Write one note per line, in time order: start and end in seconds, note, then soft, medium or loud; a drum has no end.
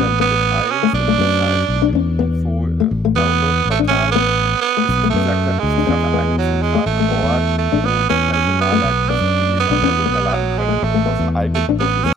0.00 0.59 A1 medium
0.00 0.20 B3 medium
0.00 0.17 C#4 medium
0.20 0.41 B3 medium
0.20 0.73 B3 loud
0.71 0.94 C#4 medium
0.83 0.93 A3 medium
0.93 1.16 B1 medium
0.93 1.89 D4 loud
1.08 1.18 A3 medium
1.18 1.63 F#2 loud
1.18 1.41 B3 medium
1.68 1.90 B1 medium
1.82 1.92 D4 medium
1.93 2.81 E2 loud
1.93 2.15 C#4 medium
2.19 2.39 B3 medium
2.80 2.90 A3 medium
2.91 3.13 A1 medium
3.05 3.15 A3 medium
3.16 3.60 E2 loud
3.16 3.70 B3 medium
3.16 3.38 B3 medium
3.65 4.53 A1 medium
3.71 3.79 A3 medium
3.79 3.89 D4 medium
3.88 4.11 C#4 loud
3.88 4.11 C#4 medium
4.11 4.59 B3 loud
4.15 4.36 B3 medium
4.61 5.08 B3 medium
4.77 4.87 A3 medium
4.89 5.11 B1 loud
5.03 5.13 A3 medium
5.10 5.57 F#2 loud
5.10 5.61 A3 medium
5.16 5.36 B3 medium
5.59 5.85 D2 medium
5.59 6.35 G#3 medium
5.78 5.86 D4 medium
5.87 6.76 E2 medium
5.87 6.08 C#4 medium
6.14 6.34 B3 medium
6.38 6.64 F#3 medium
6.62 6.86 G#3 medium
6.75 6.85 A3 medium
6.86 7.19 A1 medium
6.86 7.56 A3 medium
7.00 7.09 A3 medium
7.11 7.32 B3 medium
7.23 7.67 E2 medium
7.58 7.87 A3 medium
7.72 8.06 A1 medium
7.72 7.83 D4 medium
7.84 8.09 B3 medium
7.84 muted nylon-string guitar stroke medium
8.09 8.47 E2 medium
8.09 8.30 B3 medium
8.09 8.32 C#4 medium
8.33 8.56 C#4 medium
8.47 8.80 F#2 medium
8.61 9.11 B3 loud
8.72 8.82 A3 medium
8.84 9.17 B1 medium
9.09 9.30 B3 medium
9.09 9.58 D4 medium
9.20 9.65 F#2 medium
9.60 10.35 B3 medium
9.70 9.81 B1 medium
9.70 9.81 D4 medium
9.82 10.04 E2 loud
9.82 10.04 C#4 medium
10.06 10.44 B1 medium
10.06 10.27 B3 medium
10.33 10.60 F#3 medium
10.44 10.77 A#1 medium
10.59 10.85 G#3 medium
10.69 10.79 A3 medium
10.82 11.15 A1 medium
10.82 11.30 A3 medium
10.94 11.04 A3 medium
11.06 11.27 B3 medium
11.19 11.63 E2 medium
11.55 11.66 A3 medium
11.68 12.01 A1 medium
11.68 11.79 D4 medium
11.80 12.06 B3 medium
11.80 12.01 C#4 medium
12.04 12.13 E2 medium
12.04 12.13 B3 medium
12.04 12.13 C#4 medium